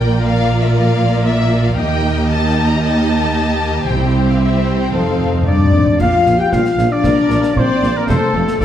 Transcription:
0.00 1.76 A#1 medium
0.00 1.76 A#2 medium
0.00 3.84 A#3 medium
0.00 1.76 F4 medium
0.00 1.76 A#4 medium
0.00 1.76 D5 medium
0.00 0.23 G5 medium
0.24 0.62 F5 loud
0.63 0.76 E5 medium
0.74 1.26 F5 loud
1.25 1.65 E5 loud
1.66 1.79 F5 medium
1.76 3.88 D#2 medium
1.76 3.84 D#4 medium
1.76 4.90 G4 medium
1.76 3.84 D#5 medium
1.76 2.30 G5 loud
1.81 3.89 D#2 medium
2.29 2.69 A5 loud
2.69 2.83 A#5 loud
2.82 3.85 A5 loud
3.88 4.92 C2 medium
3.88 4.64 C3 medium
3.88 5.77 C4 medium
3.88 4.92 E4 medium
3.88 5.48 C5 medium
3.88 4.27 G5 medium
4.29 4.41 F5 medium
4.38 4.80 E5 medium
4.81 4.94 G5 medium
4.94 5.80 F1 medium
4.94 5.43 F2 medium
4.94 5.02 F2 soft
4.94 5.79 D#4 soft
4.94 5.48 A4 medium
4.94 5.47 F5 medium
5.03 5.10 F2 soft
5.11 5.17 F2 soft
5.19 5.24 F2 soft
5.25 5.32 F2 soft
5.33 5.40 F2 soft
5.42 5.48 F2 soft
5.46 5.55 F2 medium
5.46 5.72 G2 medium
5.46 5.96 D4 medium
5.46 5.96 D5 medium
5.46 5.97 D5 medium
5.46 6.02 D5 medium
5.56 5.63 F2 medium
5.64 5.70 F2 medium
5.71 5.78 F2 medium
5.71 6.00 F2 medium
5.80 5.85 F2 medium
5.87 5.93 F2 medium
5.99 6.08 A#1 medium
5.99 6.11 A#1 medium
5.99 6.08 A#2 medium
5.99 6.39 F4 medium
5.99 6.07 F5 medium
5.99 6.38 F5 medium
5.99 6.41 F5 medium
5.99 6.40 F5 medium
5.99 concert bass drum medium
5.99 crash soft
6.26 6.37 A#1 medium
6.26 6.35 A#1 medium
6.26 6.36 A#2 medium
6.26 6.34 F5 soft
6.26 snare soft
6.38 6.52 G4 medium
6.38 6.54 G5 medium
6.38 6.53 G5 medium
6.38 6.55 G5 medium
6.49 6.61 A#1 medium
6.49 6.63 A#1 medium
6.49 6.90 F4 medium
6.49 6.59 F5 medium
6.49 6.91 F5 medium
6.49 concert bass drum medium
6.49 snare medium
6.53 6.61 A#2 medium
6.53 6.94 F5 medium
6.53 6.92 F5 medium
6.65 snare soft
6.77 6.85 A#1 medium
6.77 6.89 A#1 medium
6.77 6.87 A#2 medium
6.77 6.86 F5 soft
6.77 snare medium
6.91 7.55 D4 medium
6.91 7.58 D5 medium
6.91 7.61 D5 medium
6.91 7.56 D5 medium
6.91 7.57 D5 medium
7.02 7.15 A#1 medium
7.02 7.13 A#1 medium
7.02 7.12 A#2 medium
7.02 7.53 A#4 medium
7.02 7.10 F5 medium
7.02 concert bass drum medium
7.02 snare medium
7.28 7.40 A#1 medium
7.28 7.38 A#1 medium
7.28 7.38 A#2 medium
7.28 7.36 F5 medium
7.28 snare soft
7.43 snare medium
7.54 7.66 A#1 medium
7.54 7.64 A#1 medium
7.54 7.64 A#2 medium
7.54 7.95 C4 medium
7.54 7.95 C5 medium
7.54 7.96 C5 medium
7.54 8.09 D5 medium
7.54 7.62 F5 medium
7.54 concert bass drum medium
7.60 7.98 C5 medium
7.60 7.97 C5 medium
7.81 7.90 A#1 medium
7.81 7.93 A#1 medium
7.81 7.89 A#2 medium
7.81 7.89 F5 soft
7.81 snare soft
7.93 8.07 A#3 medium
7.93 8.07 A#4 medium
7.97 8.09 A#4 medium
7.97 8.10 A#4 medium
8.07 8.19 F1 medium
8.07 8.16 F1 medium
8.07 8.16 F2 medium
8.07 8.59 A3 medium
8.07 8.59 A4 medium
8.07 8.60 A4 medium
8.07 8.34 C5 medium
8.07 8.16 F5 medium
8.07 concert bass drum medium
8.07 snare medium
8.34 8.42 F1 medium
8.34 8.45 F1 medium
8.34 8.42 F2 medium
8.34 8.61 A4 medium
8.34 8.42 F5 medium
8.48 snare medium
8.60 8.65 F1 medium
8.60 8.65 F2 medium
8.60 8.65 A3 medium
8.60 8.65 A4 medium
8.60 8.65 D5 medium
8.60 8.65 F5 medium
8.60 concert bass drum medium
8.60 snare medium

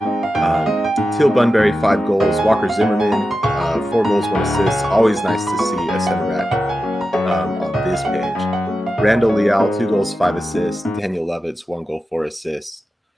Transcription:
0.00 0.21 G5 loud
0.05 0.22 G#3 medium
0.05 0.22 C4 medium
0.05 0.22 D#4 medium
0.23 0.35 F5 loud
0.35 0.61 D#2 medium
0.35 0.53 G5 loud
0.54 0.66 F5 loud
0.66 0.83 G#3 medium
0.66 0.83 C4 medium
0.66 0.84 D#4 medium
0.66 0.84 D#5 loud
0.84 2.16 G5 loud
0.97 1.23 G#2 loud
1.28 1.45 G#3 medium
1.28 1.45 C4 medium
1.28 1.45 D#4 medium
1.59 1.85 D#2 medium
1.89 2.06 G#3 medium
1.89 2.07 C4 medium
1.89 2.07 D#4 medium
2.20 2.46 D#2 loud
2.20 2.38 G#4 medium
2.20 2.37 C5 medium
2.20 2.38 D#5 loud
2.38 2.63 G#5 loud
2.50 2.67 G#3 medium
2.50 2.68 C4 medium
2.50 2.68 F#4 medium
2.69 2.82 F5 loud
2.81 3.07 G#2 medium
2.81 2.99 C5 medium
2.81 2.99 D#5 medium
2.81 2.99 F#5 loud
3.00 3.12 G#5 loud
3.12 3.29 G#3 medium
3.12 3.30 C4 medium
3.12 3.30 F#4 medium
3.12 3.30 A#5 loud
3.31 3.43 C6 loud
3.43 3.70 C#2 loud
3.43 3.61 F5 medium
3.43 3.61 G#5 medium
3.43 3.61 C#6 loud
3.61 3.90 A#5 loud
3.74 3.91 G#3 medium
3.74 3.91 C#4 medium
3.74 3.92 F4 medium
3.92 4.05 G#5 medium
4.05 4.31 G#2 loud
4.05 4.23 A#5 loud
4.23 4.47 G#5 loud
4.35 4.60 D1 loud
4.35 4.60 D2 loud
4.55 4.67 A#5 loud
4.66 4.93 C#2 loud
4.66 4.84 C#5 medium
4.66 4.84 F5 medium
4.66 4.85 G#5 loud
4.84 5.09 C#6 loud
4.98 5.15 G#3 medium
4.98 5.15 B3 medium
4.98 5.15 F4 medium
5.17 5.29 G#5 loud
5.28 5.54 G#2 medium
5.28 5.46 A#5 loud
5.47 5.59 B5 loud
5.59 5.76 G#3 medium
5.59 5.76 B3 medium
5.59 5.76 F4 medium
5.59 5.77 C#6 loud
5.78 5.90 A#5 loud
5.88 6.15 F#2 loud
5.88 6.07 G#5 loud
6.07 6.32 F#5 loud
6.20 6.37 F#3 medium
6.20 6.37 A#3 medium
6.20 6.38 C#4 medium
6.39 6.51 F5 medium
6.51 6.78 C#2 medium
6.51 6.69 A#4 medium
6.51 6.69 C#5 medium
6.51 6.70 F#5 loud
6.69 6.99 G#5 loud
6.83 6.99 F#3 medium
6.83 7.00 A#3 medium
6.83 7.00 C#4 medium
7.01 7.13 A#5 medium
7.13 7.40 F#2 medium
7.13 7.31 F#4 medium
7.13 7.31 A4 medium
7.13 7.31 C#5 loud
7.31 7.56 F#5 loud
7.44 7.61 F#3 medium
7.44 7.61 A3 medium
7.44 7.61 C#4 medium
7.62 7.75 C#5 medium
7.74 8.01 C#2 medium
7.74 7.93 D#5 loud
7.93 8.06 F5 medium
8.05 8.22 F#3 medium
8.05 8.23 A3 medium
8.05 8.23 C#4 medium
8.05 8.24 F#5 loud
8.23 8.48 G#5 medium
8.35 8.62 F#2 medium
8.53 8.79 F#5 medium
8.67 8.84 F#3 medium
8.67 8.85 A3 soft
8.67 8.85 C#4 medium
8.86 8.99 F5 medium
8.98 9.25 C#2 medium
8.98 9.23 D#5 medium
9.29 9.47 F#3 medium
9.29 9.47 A3 soft
9.29 9.48 C#4 medium
9.29 9.59 C#5 medium
9.60 9.87 G#2 medium
9.60 10.99 D#4 medium
9.60 10.99 G#4 medium
9.60 10.99 C5 medium
9.91 10.09 D#3 soft
9.91 10.09 G#3 medium
9.91 10.09 C4 medium
10.23 10.49 D#2 medium
10.54 10.71 D#3 soft
10.54 10.72 G#3 medium
10.54 10.72 C4 medium
10.85 10.99 G#2 medium

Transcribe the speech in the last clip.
Um, Teal Bunbury, five goals. Walker Zimmerman, uh, four goals, one assist. Always nice to see a center back um, on this page. Randall Leal, two goals, five assists. Daniel Lovitz, one goal, four assists.